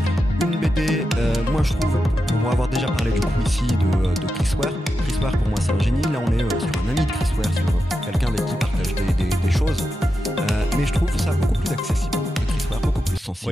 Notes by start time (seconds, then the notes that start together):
Already playing: F2 G#3 D#4 A#5
0.06 C5, high tom
0.18 F1, kick
0.28 F2 F5
0.41 F4, closed hi-hat, high tom
0.53 claves
0.64 kick
0.77 C5, high tom
0.88 C4 D#4 F4 G#4, closed hi-hat, mid tom
1.00 high tom
1.11 F4, finger snap, kick, claves
1.23 F1, mid tom
1.35 closed hi-hat
1.47 C5
1.58 F1, kick
1.70 F1, kick, claves
1.81 F2 F4, closed hi-hat
1.94 C4 D#4 F4 G#4, high tom
2.05 F1, kick
2.17 F2 C5
2.28 closed hi-hat, high tom, claves
2.52 F4, kick
2.75 C4 D#4 F4 G#4, closed hi-hat, high tom
2.88 C5, mid tom, claves
2.99 finger snap, kick
3.11 F1 C4 D#4 F4 G#4
3.22 F4, closed hi-hat, mid tom
3.46 F1, kick, claves
3.58 F1 C5
3.69 F2, closed hi-hat, mid tom
3.81 high tom
3.93 F1 F4, kick
4.03 F2 A#5, claves
4.16 closed hi-hat, high tom
4.28 C5
4.40 kick
4.52 high tom
4.63 C4 D#4 F4 G#4, closed hi-hat, mid tom, claves
4.75 high tom
4.86 finger snap, kick
4.98 F1 C5, mid tom
5.10 closed hi-hat
5.22 claves
5.33 F1 F4, kick
5.45 F1, kick
5.57 F2, closed hi-hat, mid tom
5.69 C4 D#4 F4 G#4 C5, high tom
5.80 F1, kick, claves
5.92 F2
6.03 F4, closed hi-hat, high tom
6.27 kick
6.39 C5, claves
6.50 C4 D#4 F4 G#4, closed hi-hat, high tom
6.62 mid tom
6.74 F4, finger snap, kick
6.97 C2 F4, closed hi-hat, mid tom, claves
7.09 F4
7.21 F1 F4 G4, kick, shaker
7.33 F1, shaker
7.44 F2, closed hi-hat, mid tom, claves, shaker
7.56 C5, high tom, shaker
7.68 F1, kick, shaker
7.79 F2 F5, shaker
7.91 F4, closed hi-hat, high tom, shaker
8.02 claves, shaker
8.14 kick, shaker
8.26 C5, high tom, shaker
8.38 C4 D#4 F4 G#4, closed hi-hat, mid tom, shaker
8.49 high tom, shaker
8.61 F4, finger snap, kick, claves, shaker
8.73 F1, mid tom, shaker
8.85 closed hi-hat, shaker
8.97 C5, shaker
9.08 F1, kick, shaker
9.20 F1, kick, claves, shaker
9.31 F2 F4, closed hi-hat, shaker
9.44 C4 D#4 F4 G#4, high tom, shaker
9.55 F1, kick, shaker
9.67 F2 C5, shaker
9.78 closed hi-hat, high tom, claves, shaker
9.91 shaker
10.02 F4, kick, shaker
10.14 shaker
10.25 C4 D#4 F4 G#4, closed hi-hat, high tom, shaker
10.37 C5, mid tom, claves, shaker
10.49 finger snap, kick, shaker
10.61 F1 C4 D#4 F4 G#4, shaker
10.72 F4, closed hi-hat, mid tom, shaker
10.84 shaker
10.96 F1, kick, claves, shaker
11.07 F1 C5, shaker
11.19 F2, closed hi-hat, mid tom, shaker
11.31 high tom, shaker
11.42 F1 F4, kick, shaker
11.53 F2 G5, claves, shaker
11.66 closed hi-hat, high tom, shaker
11.78 C5, shaker
11.89 kick, shaker
12.02 high tom, shaker
12.13 C4 D#4 F4 G#4, closed hi-hat, mid tom, claves, shaker
12.25 high tom, shaker
12.36 finger snap, kick, shaker
12.49 F1 C5, mid tom, shaker
12.60 closed hi-hat, shaker
12.72 claves, shaker
12.83 F1 F4, kick, shaker
12.95 F1, kick, shaker
13.06 F2, closed hi-hat, shaker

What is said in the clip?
Une BD, euh, moi je trouve, pour, pour avoir déjà parlé du coup ici de, de Chris Ware, Chris Ware pour moi c'est un génie. Là on est euh, sur un ami de Chris Ware, sur euh, quelqu'un avec qui il partage des, des, des choses. Euh, mais je trouve ça beaucoup plus accessible que Chris Ware, beaucoup plus sensible.